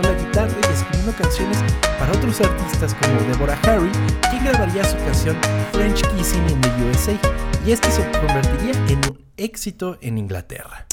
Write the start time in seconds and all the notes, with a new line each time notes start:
Already playing: F#3 C#4
0.03 F#1 A#3 C#4 F#4 A#4 C#5, kick, closed hi-hat, shaker
0.18 shaker
0.34 F#2, kick, closed hi-hat, shaker
0.49 shaker
0.63 F#2 C#5, clap, closed hi-hat, shaker
0.79 shaker
0.93 G1, kick, open hi-hat
1.09 shaker
1.23 G#1 B2 D#3 G#3 D#4 B4, kick, closed hi-hat, shaker
1.38 B3 D#4 G#4 A#5, shaker
1.53 G#2, closed hi-hat, shaker
1.68 kick, closed hi-hat, shaker
1.83 G#1 D#5, clap, closed hi-hat, shaker
1.98 G#1, shaker
2.13 G#2 B3 D#4 G#4 A#4, kick, closed hi-hat
2.29 shaker
2.43 G#1 B3 D#4 G#4 A#4 C#5, kick, closed hi-hat, shaker
2.58 shaker
2.73 G#2, kick, closed hi-hat, shaker
2.89 shaker
3.03 G#2 B3 D#4 G#4 A#4 D#5, clap, closed hi-hat, shaker
3.19 shaker
3.33 G1, closed hi-hat
3.49 shaker
3.63 G#1 B3 D#4 G#4 A#4 D#5, kick, closed hi-hat, shaker
3.79 shaker
3.93 G#2, closed hi-hat, shaker
4.09 kick, closed hi-hat, shaker
4.24 G#1 F#5, clap, closed hi-hat, shaker
4.39 G#1, shaker
4.54 G#2 G#5, kick, closed hi-hat
4.69 shaker
4.83 G#1 B3 D#4 G#4 A#4 D#5, kick, closed hi-hat, shaker
4.98 shaker
5.13 G#2, kick, closed hi-hat, shaker
5.29 shaker
5.43 G#2 D#5, clap, closed hi-hat, shaker
5.59 shaker
5.73 D#1 G3 A#3 D#4 G4 A#4, closed hi-hat
5.89 shaker
6.03 C#5, kick, closed hi-hat, shaker
6.18 A#3 D#4 G4 A#4, shaker
6.33 D#2, closed hi-hat, shaker
6.49 kick, closed hi-hat, shaker
6.63 D#1 D#5, clap, closed hi-hat, shaker
6.78 D#1, shaker
6.93 D#2 A#3 D#4 G4 C#5, kick, closed hi-hat
7.09 shaker
7.23 D#1 A#3 D#4 G4 A#4 C#5, kick, closed hi-hat, shaker
7.38 shaker
7.53 D#2, kick, closed hi-hat, shaker
7.69 shaker
7.83 D#2 A#3 D#4 G4 A#4 D#5, clap, closed hi-hat, shaker
7.99 shaker
8.13 G1 D#5, closed hi-hat
8.29 G#5, shaker
8.43 G#1 G#3 B3 D#4 G#4 B4, kick, closed hi-hat, shaker
8.59 shaker
8.73 G#2, closed hi-hat, shaker
8.88 kick, closed hi-hat, shaker
9.03 G#1, clap, closed hi-hat, shaker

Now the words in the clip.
la guitarra y escribiendo canciones para otros artistas como Deborah Harry, quien grabaría su canción French Kissing in the USA, y este se convertiría en un éxito en Inglaterra.